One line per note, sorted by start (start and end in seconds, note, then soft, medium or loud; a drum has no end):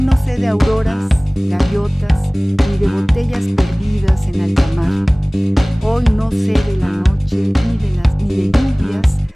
0.01 closed hi-hat soft
0.12 0.31 G1 loud
0.12 kick loud
0.12 closed hi-hat medium
0.26 closed hi-hat soft
0.36 0.57 G2 medium
0.36 open hi-hat medium
0.51 closed hi-hat soft
0.61 0.87 G1 medium
0.61 kick loud
0.61 snare loud
0.61 clap loud
0.76 closed hi-hat medium
0.86 1.06 G2 loud
0.86 open hi-hat medium
0.99 closed hi-hat soft
1.11 1.31 G1 loud
1.11 kick loud
1.11 closed hi-hat medium
1.26 closed hi-hat soft
1.36 1.55 G2 medium
1.36 open hi-hat medium
1.50 closed hi-hat medium
1.60 1.80 A1 medium
1.60 kick loud
1.60 snare medium
1.60 clap medium
1.74 closed hi-hat soft
1.85 2.04 F#1 medium
1.85 open hi-hat medium
2.00 closed hi-hat soft
2.09 2.30 G1 loud
2.09 kick loud
2.09 closed hi-hat medium
2.24 closed hi-hat soft
2.34 2.54 G2 medium
2.34 open hi-hat medium
2.49 closed hi-hat soft
2.59 2.85 G1 medium
2.59 kick medium
2.59 snare medium
2.59 clap loud
2.73 closed hi-hat medium
2.83 3.04 G2 loud
2.83 open hi-hat medium
2.97 closed hi-hat soft
3.09 3.29 G1 loud
3.09 kick loud
3.09 closed hi-hat medium
3.23 closed hi-hat soft
3.33 3.54 G2 medium
3.33 clap medium
3.33 open hi-hat medium
3.48 closed hi-hat medium
3.58 3.79 A1 medium
3.58 kick loud
3.58 snare loud
3.58 clap loud
3.72 closed hi-hat soft
3.82 4.04 F#1 medium
3.82 open hi-hat medium
3.98 closed hi-hat soft
4.08 4.28 G1 loud
4.08 kick loud
4.08 closed hi-hat medium
4.22 closed hi-hat soft
4.33 4.53 G2 medium
4.33 open hi-hat medium
4.48 closed hi-hat soft
4.57 4.85 G1 medium
4.57 kick loud
4.57 snare medium
4.57 clap loud
4.72 closed hi-hat medium
4.82 5.03 G2 medium
4.82 open hi-hat medium
4.96 closed hi-hat soft
5.08 5.27 G1 loud
5.08 kick loud
5.08 closed hi-hat medium
5.23 closed hi-hat soft
5.32 5.53 G2 medium
5.32 open hi-hat medium
5.46 closed hi-hat soft
5.57 5.77 A1 medium
5.57 kick medium
5.57 snare loud
5.57 clap loud
5.71 closed hi-hat soft
5.81 6.02 F#1 medium
5.81 open hi-hat medium
5.96 closed hi-hat soft
6.06 6.26 G1 loud
6.06 kick loud
6.06 closed hi-hat medium
6.21 closed hi-hat medium
6.31 6.51 G2 medium
6.31 open hi-hat medium
6.45 closed hi-hat soft
6.55 6.83 G1 medium
6.55 kick loud
6.55 snare loud
6.55 clap loud
6.70 closed hi-hat medium
6.80 7.01 G2 loud
6.80 open hi-hat medium
6.93 closed hi-hat soft
7.05 7.26 G1 loud
7.05 kick loud
7.05 closed hi-hat medium
7.20 closed hi-hat soft
7.30 7.51 G2 medium
7.30 open hi-hat medium
7.45 closed hi-hat soft
7.55 7.75 A1 medium
7.55 kick loud
7.55 snare medium
7.55 clap loud
7.70 closed hi-hat soft
7.80 8.00 F#1 medium
7.80 open hi-hat medium
7.94 closed hi-hat soft
8.05 8.25 G1 loud
8.05 kick loud
8.05 closed hi-hat medium
8.19 closed hi-hat medium
8.30 8.49 G2 loud
8.30 open hi-hat medium
8.44 closed hi-hat soft
8.54 8.81 G1 medium
8.54 kick loud
8.54 snare loud
8.54 clap loud
8.68 closed hi-hat medium
8.78 8.99 G2 medium
8.78 open hi-hat medium
8.92 closed hi-hat soft
9.04 9.24 G1 loud
9.04 kick loud
9.04 closed hi-hat medium
9.19 closed hi-hat soft
9.29 open hi-hat medium